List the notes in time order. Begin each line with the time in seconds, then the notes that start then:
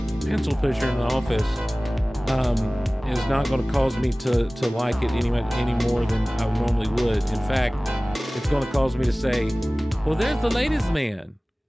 Already playing: A1 C3 A3 E4 G4
0.09 closed hi-hat
0.21 D2, closed hi-hat
0.38 snare
0.50 A1, kick, closed hi-hat
0.80 C4 E4 G4 B4, snare, closed hi-hat
1.09 A1, snare, closed hi-hat
1.26 A1
1.39 C4 E4 G4 B4, kick, closed hi-hat
1.55 C4 E4 G4 B4, closed hi-hat
1.69 closed hi-hat
1.85 snare
1.98 kick
2.14 G1, closed hi-hat
2.28 snare
2.44 kick, snare, closed hi-hat
2.57 closed hi-hat
2.86 kick, closed hi-hat
3.02 G1
3.15 C4 E4 G4 B4, closed hi-hat
3.44 A1, snare, closed hi-hat
3.74 C4 E4 G4 B4, kick, closed hi-hat
3.90 A1 C4 E4 G4 B4, closed hi-hat
4.03 kick, closed hi-hat
4.12 closed hi-hat
4.20 closed hi-hat
4.27 snare, closed hi-hat
4.33 kick, closed hi-hat
4.50 closed hi-hat
4.63 snare
4.79 closed hi-hat
4.92 C2, closed hi-hat
5.09 snare
5.21 A1 A4, kick, closed hi-hat
5.50 C4 E4 G4 B4, snare, closed hi-hat
5.80 A1, snare
5.88 closed hi-hat
5.97 A1
6.09 C4 E4 G4 B4, kick, closed hi-hat
6.26 C4 E4 G4 B4, closed hi-hat
6.39 closed hi-hat
6.55 snare
6.68 kick, closed hi-hat
6.85 G1, closed hi-hat
6.98 snare
7.14 kick, snare, closed hi-hat
7.21 closed hi-hat
7.27 closed hi-hat
7.35 closed hi-hat
7.56 kick, closed hi-hat
7.73 G1
7.86 C4 E4 G4 B4, closed hi-hat
8.15 snare, closed hi-hat
8.20 snare
8.24 snare
8.28 snare
8.32 snare
8.35 snare
8.39 snare
8.42 C4 E4 G4 B4, kick, snare, closed hi-hat
8.61 C4 E4 G4 B4, closed hi-hat
8.74 A1, kick, closed hi-hat
9.03 kick, snare, closed hi-hat
9.20 closed hi-hat
9.33 snare
9.50 closed hi-hat
9.62 D2, closed hi-hat
9.79 snare
9.91 A1, kick, closed hi-hat
10.21 C4 E4 G4 B4, snare, closed hi-hat
10.50 A1, snare, closed hi-hat
10.67 A1
10.80 C4 E4 G4 B4, kick, closed hi-hat